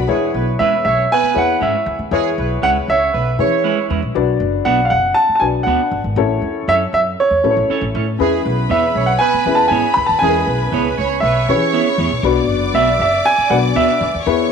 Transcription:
0.07 E2 G#3 E4 G#4 B4 C#5
0.34 B1 B3 B4
0.59 E2 G#3 B3 C#4 E4 B4 E5
0.85 B1 C#4 C#5 E5
1.11 B3 B4 G#5
1.23 muted upright bass stroke
1.34 E2 E4 G#4 B4 C#5 F#5
1.60 G#2 G#3 C#4 E4 B4 E5
1.86 D2
1.99 D#2
2.11 E2 G#3 E4 G#4 B4 C#5
2.37 B1 B3 B4
2.62 C#2 G#3 B3 C#4 E4 B4 F#5
2.88 C#2 C#4 C#5 E5
3.13 B1 B3 B4
3.38 E3 C#4 E4 G#4 B4 C#5
3.64 G#3 C#4 E4 B4
3.90 E2 G#3 C#4 E4 B4
4.03 A#1
4.15 B1 D4 F#4 B4 D5
4.40 F#1
4.65 B1 B3 D4 F#4 B4 F#5
4.85 F5
4.90 F#1 F#5
5.14 A5
5.29 muted upright bass stroke
5.35 A5
5.40 B1 D4 F#4 B4 D5 G#5
5.63 D2 B3 D4 F#4 F#5
5.68 B4
5.91 G1
6.04 G#1
6.16 A1 C#4 E4 A4 C#5
6.42 E2
6.68 F#2 C#4 E4 A4 C#5 E5
6.93 F#2 E5
7.20 C#5
7.31 E2
7.43 A2 C#4 E4 A4 B4
7.51 C#5
7.57 A1
7.70 C#4 E4 A4 C#5, muted upright bass stroke
7.81 A1
7.95 A2 C#4 E4 A4 C#5
8.19 E2 G#3 C#4 E4 G#4 B4 B5
8.44 B1 B3 B4
8.69 E2 B3 E4 G#4 B4 C#5 E5
8.94 B1 C#4 C#5
9.06 F#5
9.19 B3 B4 G#5
9.34 muted upright bass stroke
9.46 E2 C#4 E4 G#4 B4
9.55 A5
9.68 G#2 B3 E4 G#5
9.72 G#4 C#5
9.94 D2 B5
10.06 D#2 A5
10.19 E2 G#3 C#4 E4 G#4 A#4 G#5
10.29 B4
10.46 B1 B3 B4
10.71 C#2 B3 E4 G#4 B4 C#5
10.97 C#2 C#4 C#5
11.20 B1 B3 B4 C#5 E5 C#6
11.47 E3 C#4 E4 G4 B4 C#5
11.55 G#4
11.73 B3 E4 G#4 C#5
11.98 E2 B3 E4 G#4 C#5
12.10 A#1
12.23 B1 B3 D4 F#4 B4 D5 D6
12.49 F#1
12.74 B1 B3 D4 F#4 B4 E5
12.99 F#1 E5
13.26 G#5
13.38 muted upright bass stroke
13.50 B1 B3 D4 F#4 B4 F#5
13.75 D2 B3 D4 F#4 B4 E5
14.01 D2
14.14 D#2
14.26 E2 B3 E4 G#4 B4 C#5 C#6

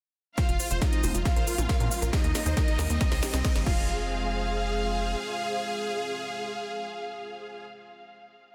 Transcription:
0.38 G#3 C4 F4 C5 F5, kick, snare, closed hi-hat, riser, shaker
0.49 F1 F4, closed hi-hat
0.60 F4 C5, open hi-hat, shaker
0.71 F1 F4 C5, closed hi-hat, shaker
0.82 D#4 F4 D#5, kick, snare, closed hi-hat, shaker
0.93 C4 F4, closed hi-hat
1.03 F1 F4 C5, open hi-hat, mid tom, shaker
1.14 F1 F4, closed hi-hat, shaker
1.25 A#3 C#4 F4 F5, kick, snare, closed hi-hat, shaker
1.36 A#1 A#4 C5, closed hi-hat
1.47 F4 A#4, open hi-hat, shaker
1.58 A#1 F4, closed hi-hat, mid tom, shaker
1.69 A#4, kick, snare, closed hi-hat, shaker
1.80 A#2 F4 A#4, closed hi-hat, mid tom
1.91 F4 F5, open hi-hat, shaker
2.02 A#1 F4 A#4, closed hi-hat, shaker
2.13 G3 D#4 G4 A#4 D#5, kick, snare, closed hi-hat, shaker
2.24 D#2 A#3 D#4, closed hi-hat
2.35 D#4, snare, open hi-hat, shaker
2.46 D#2 D#4 C5, closed hi-hat, shaker
2.57 D#4 A#4, kick, snare, closed hi-hat, shaker
2.68 D#4, closed hi-hat
2.79 D#2 D#4 A#4, snare, open hi-hat, mid tom, shaker
2.90 D#2 A#3 C4, closed hi-hat, shaker
3.01 E3 G3 C4 C5, kick, snare, closed hi-hat, shaker
3.11 C2 C4 C5, snare, open hi-hat
3.23 C4 G4, snare, open hi-hat, shaker
3.34 C2 C4, snare, closed hi-hat, shaker
3.44 C4 A#4, kick, snare, closed hi-hat, shaker
3.55 G1 G3 C4, snare, closed hi-hat
3.66 F1 G#3 C4 F4 G#4 C5 F5, kick, crash

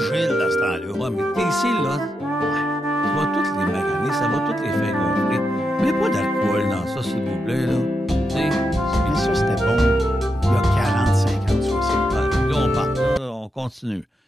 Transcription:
Already playing: A#2 A3 D4 G4 A#4
0.09 C5
0.29 D4 G4 A#4
0.50 F2
0.94 A3 D4 G4
1.13 G4 G5
1.33 G3 B3 F4 A4 F5
1.78 B3 F4 A4
1.97 E4 E5
2.19 D3 D4 D5
2.41 B3 F4 A4
2.82 D4 D5
3.03 G3 B3 F4 A4
3.67 B3 F4 G4 A4 G5
3.88 D3
4.09 D4 D5
4.30 B3 F4 A4
4.51 E4 E5
4.72 A2 G3 C4 E4
4.92 D4 D5
5.15 G3 C4 E4
5.35 C4 C5
5.58 E3
5.79 G3 C4 E4
6.41 A2 G3 C4 E4
7.04 G3 C4 E4
7.26 E3
7.67 G3 C4 E4
8.08 D2 D3 G3 C4 F4, kick, closed hi-hat
8.29 E4 E5 G5, closed hi-hat
8.51 G3 C4 F4, cross-stick, closed hi-hat
8.72 A1 F4 F5, kick, closed hi-hat
8.93 A1 A2 F5, kick, cross-stick, closed hi-hat
9.10 G5
9.14 G3 C4 F4 G5, closed hi-hat
9.19 G4
9.36 A1 E5, closed hi-hat
9.57 A#4 A#5, kick, closed hi-hat
9.78 C2 C3 G3 A#3 F4, kick, cross-stick, closed hi-hat
9.99 A4 A5 E6, closed hi-hat
10.16 G5
10.20 G4 G5, closed hi-hat
10.32 A5
10.42 G2 G3 A#3 F4 F5, kick, closed hi-hat
10.63 G2, kick, cross-stick, closed hi-hat
10.84 D4 D5, closed hi-hat
11.05 G2 G3 A#3 F4, closed hi-hat
11.27 kick, cross-stick, closed hi-hat
11.47 C2 C3 A3 D4 G4, kick, closed hi-hat
11.61 G4 G5
11.68 F4 F5, closed hi-hat
11.89 A3 D4 G4, cross-stick, closed hi-hat
12.10 C2 G4 G5, kick, closed hi-hat
12.31 C2 C3, kick, cross-stick, closed hi-hat
12.52 A3 D4 G4 A4 A5, closed hi-hat
12.74 C2 D5, closed hi-hat
12.95 C5 F5 C6, kick, closed hi-hat

